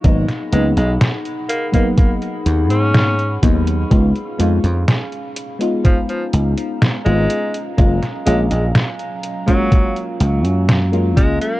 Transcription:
Already playing: D#4
0.04 G#1 F#3 A#3 B3 D#4 G#4 F#5 B5, kick, closed hi-hat
0.28 snare, closed hi-hat
0.52 C#2 F#3 G#3 A#3 B3 D#4, closed hi-hat
0.77 B1 G#3, closed hi-hat
1.01 snare, closed hi-hat
1.25 closed hi-hat
1.49 A#3, closed hi-hat
1.72 F#3 A#3 B3 D#4, kick, closed hi-hat
1.98 A#3, kick, closed hi-hat
2.22 closed hi-hat
2.46 D#2, closed hi-hat
2.70 G#2 C#4, closed hi-hat
2.94 snare, closed hi-hat
3.19 closed hi-hat
3.42 D#2 F#3 A#3 B3 D#4, kick, closed hi-hat
3.67 closed hi-hat
3.90 C#2 G#3 B3 C#4 D#4 F4 F5, kick, closed hi-hat
4.16 closed hi-hat
4.38 F2 G#3 B3 D#4 F4, closed hi-hat
4.64 F2, closed hi-hat
4.88 snare, closed hi-hat
5.12 closed hi-hat
5.36 closed hi-hat
5.59 G#3 B3 D#4 F4, closed hi-hat
5.85 F3 A#5, kick, closed hi-hat
6.09 F3, closed hi-hat
6.33 C#2, closed hi-hat
6.57 closed hi-hat
6.82 snare, closed hi-hat
7.05 G#1 G#3 B3 D#4 F4, closed hi-hat
7.30 closed hi-hat
7.54 closed hi-hat
7.77 F#1 F#3 G#3 A#3 C#4 F4, kick, closed hi-hat
8.03 snare, closed hi-hat
8.26 A#1 G#3 A#3 C#4 F4, closed hi-hat
8.51 A#1 G#3, closed hi-hat
8.75 snare, closed hi-hat
8.99 closed hi-hat
9.23 closed hi-hat
9.46 F#3 G#3 A#3 C#4 F4, kick, closed hi-hat
9.72 kick, closed hi-hat
9.96 closed hi-hat
10.20 C#2, closed hi-hat
10.45 F#2, closed hi-hat
10.69 snare, closed hi-hat
10.92 G#3 A#3 C#4 F4, closed hi-hat
11.17 C#2 G#3, kick, closed hi-hat
11.41 A#3, closed hi-hat

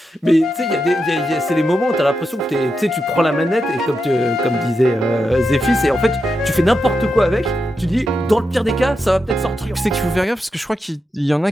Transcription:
0.25 D#5
0.41 F5
0.56 F5
0.70 C4 F4 G#4
0.86 C4 F4 A#4 G5
1.02 G#5
1.16 C4 F4 G#4 F5
1.31 C4 F4 G4
1.48 C5
1.93 C4 F4 G#4
2.08 C4 F4 G#4
2.39 C4 F4 G#4
2.54 C4 F4 G#4
2.70 D#5
2.86 F5
3.01 F5
3.16 C#4 F4 A#4
3.31 C#4 F4 A#4 C#5
3.47 F5
3.62 C#4 F4 A#4 G#5
3.78 C#4 F4 A#4 A#5
3.94 F5
4.38 C4 F4 G#4
4.53 C4 F4 G#4
4.85 C4 F4 G#4
5.01 C4 F4 G#4
5.31 F1 C5
5.61 C2 C4 F4 G#4 G5
5.92 C2 F5
6.23 G#1 C4 F4 G#4 D#5
6.38 C#5
6.54 F1 C5
6.68 C5
6.84 C2 C4 F4 G#4
7.16 C2
7.45 G#1 C4 F4 G#4
7.77 A#1
8.07 F2 C#4 F4 A#4
8.38 F2
8.68 C#2 C#4 F4 A#4
8.99 F1
9.29 C2 C4 F4 G#4
9.61 C2
9.76 G#5
9.91 G#1 C4 F4 G#4 F5

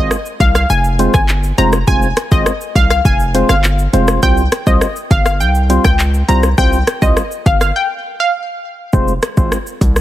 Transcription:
Already playing: G#3 C4 F4 C5
0.11 cross-stick, shaker
0.26 shaker
0.40 C2 F5, kick, closed hi-hat, shaker
0.55 F5, cross-stick, shaker
0.70 F1 G#5, shaker
0.84 shaker
0.99 G#3 C4 F4 C5, closed hi-hat, shaker
1.14 G1 G#5, kick, cross-stick, shaker
1.29 clap, shaker
1.44 shaker
1.58 F1 G#3 C4 F4 C5 A#5, closed hi-hat, shaker
1.73 cross-stick, shaker
1.87 F1 G#3 C4 F4 C5 G#5, kick, shaker
2.02 shaker
2.17 cross-stick, closed hi-hat, shaker
2.31 G#1 G#3 C4 F4 C5 D#5, kick, shaker
2.46 cross-stick, shaker
2.61 shaker
2.75 C2 F5, kick, closed hi-hat, shaker
2.90 F5, cross-stick, shaker
3.05 F1 G#5, kick, shaker
3.20 shaker
3.34 G#3 C4 F4 C5, closed hi-hat, shaker
3.49 G1 F5, cross-stick, shaker
3.64 clap, shaker
3.79 shaker
3.93 F1 G#3 C4 F4 C5, closed hi-hat, shaker
4.08 cross-stick, shaker
4.22 C2 G3 C4 F4 C5 G5, kick, shaker
4.37 shaker
4.52 cross-stick, closed hi-hat, shaker
4.67 C2 G3 C4 F4 C5 D#5, kick, shaker
4.81 cross-stick, shaker
4.96 shaker
5.11 G1 F5, kick, closed hi-hat, shaker
5.26 F5, cross-stick, shaker
5.40 C2 G5, shaker
5.55 shaker
5.69 G3 C4 F4 C5, closed hi-hat, shaker
5.84 C#2 G5, kick, cross-stick, shaker
5.99 clap, shaker
6.14 shaker
6.28 C2 G3 C4 F4 C5 A#5, closed hi-hat, shaker
6.43 cross-stick, shaker
6.58 C2 G3 C4 F4 C5 G5, kick, shaker
6.73 shaker
6.87 cross-stick, closed hi-hat, shaker
7.02 C2 G3 C4 F4 C5 D#5, kick, shaker
7.17 cross-stick, shaker
7.31 shaker
7.46 G1 F5, kick, closed hi-hat, shaker
7.61 F5, cross-stick, shaker
7.76 G5
8.20 F5
8.93 F1 G#3 C4 F4 C5, kick, shaker
9.08 shaker
9.23 cross-stick, closed hi-hat, shaker
9.37 G#1 G#3 C4 F4 C5, kick, shaker
9.52 cross-stick, shaker
9.67 shaker
9.81 C2, kick, closed hi-hat, shaker
9.96 cross-stick, shaker

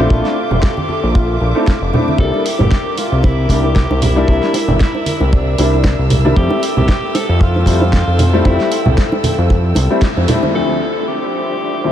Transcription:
Already playing: F4 A4 E5 C6 D6
0.10 A#1 A3 C4 D4 E4, kick
0.25 snare
0.51 F1, low conga
0.61 G4, kick, snare
0.77 high conga
0.89 high conga
1.03 A#1
1.14 F4, kick
1.41 A#1
1.55 A3 C4 D4 E4
1.67 kick, snare
1.82 F1
1.93 A3 C4 D4 E4, low conga
2.08 high conga
2.18 C2 G3 A#3 D4 E4 A4 A#4, kick
2.34 high bongo
2.46 G4, open hi-hat
2.59 G1, high bongo, low conga
2.71 kick, snare
2.98 F4, open hi-hat, high bongo
3.12 C2
3.23 E4, kick, high bongo
3.49 C2 G3 A#3 D4 E4 G4, kick, open hi-hat
3.64 high bongo
3.76 kick, snare
3.90 C2, high bongo
4.02 E4, open hi-hat, low conga
4.16 G3 A#3 D4 E4
4.28 C2 G3 A#3 D4 E4 E6, kick, high bongo
4.43 snare
4.54 open hi-hat, high bongo
4.68 G1, low conga
4.80 E4, kick, snare
4.95 high bongo
5.06 open hi-hat, high conga
5.20 C2, high bongo
5.32 D4, kick
5.58 C2 G3 A#3 D4 E4, open hi-hat, high bongo
5.84 kick, snare, high bongo
5.99 C2
6.10 open hi-hat, low conga
6.25 G3 A#3 D4 E4, high bongo, high conga
6.36 F2 G3 A3 C4 E4 G4 A4 G5, kick
6.50 high bongo
6.63 open hi-hat
6.77 C2 G4, low conga
6.88 kick, snare, high bongo
7.15 A4, open hi-hat, high bongo
7.29 F2
7.40 F4, kick
7.56 high bongo
7.66 F2 G3 A3 C4 E4, kick, open hi-hat
7.82 high bongo
7.93 kick, snare
8.07 F2
8.18 open hi-hat, high bongo, low conga
8.33 G3 A3 C4 E4
8.44 F2 G3 A3 C4 E4, kick, high bongo
8.60 snare
8.72 open hi-hat
8.86 C2, high bongo, low conga
8.98 kick, snare
9.12 high bongo
9.23 open hi-hat, high conga, low conga
9.38 F2
9.50 kick, high bongo
9.75 C2, open hi-hat, high bongo
9.90 G3 A3 C4 E4
10.02 kick, snare
10.17 F2, high bongo
10.28 G3 A3 C4 E4, open hi-hat, low conga
10.43 high bongo, high conga
10.54 D2 F3 A3 C4 D4 E4 A4 C5 E5
11.08 G4
11.84 D2 F3 A3 C4 E4

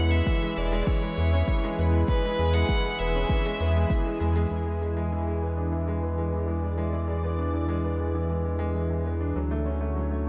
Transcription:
Already playing: E2 E3 G#3 B3 C#4 E4 F#5
0.11 G#3 E5
0.26 E3 B4, kick, shaker
0.31 G#4
0.42 G#3
0.56 E1 G#3 D5, shaker
0.71 G#3, shaker
0.86 E3 C#5, kick, shaker
1.03 G#3
1.17 E2 B3, shaker
1.34 C#4
1.48 E3, kick, shaker
1.64 G#3
1.78 E2 B3, shaker
1.94 G#3
2.08 E3 B4, kick, shaker
2.24 G#3
2.39 E2 G#3, shaker
2.53 G#3 F#5, shaker
2.69 E3, kick, shaker
2.85 G#3
2.99 E1 B3 E5, shaker
3.15 C#4, shaker
3.30 E3, kick, shaker
3.46 G#3
3.60 E2 B3, shaker
3.76 G#3
3.90 E3, kick, shaker
4.06 G#3
4.20 E2 G#3, shaker
4.36 G#3
4.51 E2 E3
4.67 G#3
4.81 G#3
4.97 G#3
5.12 E3
5.27 G#3
5.42 B3
5.57 D4
5.72 E3
5.88 G#3
6.03 B3
6.14 D5
6.18 G#3
6.33 E3
6.48 G#3
6.63 G#3
6.78 G#3
6.93 E3
7.08 G#3
7.23 B3
7.39 D4
7.54 E3
7.69 G#3
7.84 B3
8.00 G#3
8.15 E3
8.30 G#3
8.45 G#3
8.59 G#3
8.75 E3
8.90 G#3
9.06 B3
9.21 D4
9.36 D2 D3 F#3
9.51 A3
9.63 C#4 F#4
9.78 A3 C#5
9.96 F#3
10.11 A3

